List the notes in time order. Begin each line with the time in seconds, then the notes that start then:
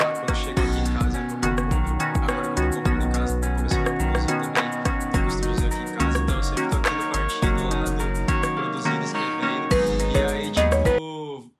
Already playing: D#3 A#3 C#4 F#4
0.00 F#4 D#5, cross-stick, clap, shaker
0.15 shaker
0.28 D#3 A#3 C#4 F#4, kick, cross-stick, closed hi-hat, shaker
0.43 shaker
0.57 B1 B2 D#3 B3 C#4 D#4 F#4 B4 C#5 F#5, kick, crash, shaker
0.72 shaker
0.86 B3, closed hi-hat, shaker
1.01 B1, kick, shaker
1.14 C#4, shaker
1.29 shaker
1.42 F#1 D#3 B3 C#4 F#4, closed hi-hat, shaker
1.58 cross-stick, shaker
1.71 B1 D#3, kick, shaker
1.87 shaker
2.00 D#3 B3 C#4 F#4, closed hi-hat, shaker
2.15 kick, shaker
2.28 B3 C#4 F#4, cross-stick, shaker
2.44 shaker
2.57 C#2 D#3 B3 C#4 F#4, closed hi-hat, shaker
2.72 shaker
2.85 B1 B2 D#3 B3 C#4 F#4 D#5, kick, shaker
3.01 shaker
3.14 B3, closed hi-hat, shaker
3.29 B1, shaker
3.43 C#4, shaker
3.58 shaker
3.71 D#3 B3 C#4 F#4, kick, closed hi-hat, shaker
3.86 cross-stick, shaker
4.00 B1 D#3, shaker
4.15 cross-stick, shaker
4.28 D#3 B3 C#4 F#4, closed hi-hat, shaker
4.43 shaker
4.57 B3 C#4 F#4, cross-stick, clap, shaker
4.72 shaker
4.85 D#3 B3 C#4 F#4, kick, cross-stick, closed hi-hat, shaker
5.01 shaker
5.14 F#1 D#3 F#3 A#3 C#4 F#4 A#4 C#5, kick, shaker
5.29 shaker
5.43 D#4, closed hi-hat, shaker
5.58 F#1, kick, shaker
5.71 A#4, shaker
5.86 shaker
5.99 C#2 D#3 A#3 C#4 F#4 C#5, closed hi-hat, shaker
6.15 cross-stick, shaker
6.28 F#1 A#3, kick, shaker
6.43 shaker
6.57 D#3 A#3 C#4 F#4 A#4, closed hi-hat, shaker
6.72 kick, shaker
6.85 D#4 A#4 C#5, cross-stick, clap, shaker
7.00 shaker
7.14 G#1 C#5, closed hi-hat, shaker
7.29 shaker
7.42 F#1 D#3 F#3 A#3 C#4 F#4, kick, shaker
7.58 shaker
7.71 D#4, closed hi-hat, shaker
7.86 F#1, shaker
8.00 A#4, shaker
8.15 shaker
8.28 D#3 A#3 C#4 F#4 C#5, kick, closed hi-hat, shaker
8.43 cross-stick, shaker
8.57 A#3
8.85 D#3 A#3 C#4 F#4 A#4
9.14 D#4 A#4 C#5
9.42 D#3 A#3 C#4 F#4 C#5
9.71 G#1 G#2 F#3 B3 D#4 G#4 B4 G#5, kick, crash, shaker
9.86 shaker
10.00 D#4, closed hi-hat, shaker
10.14 G#1 F#3 B3 D#4 G#4 C#5, kick, shaker
10.28 shaker
10.44 shaker
10.56 D#2 F#3 B3 D#4 G#4 D#5, closed hi-hat, shaker
10.72 C#5, cross-stick, shaker
10.85 G#1 B3 D#4 B4, kick, shaker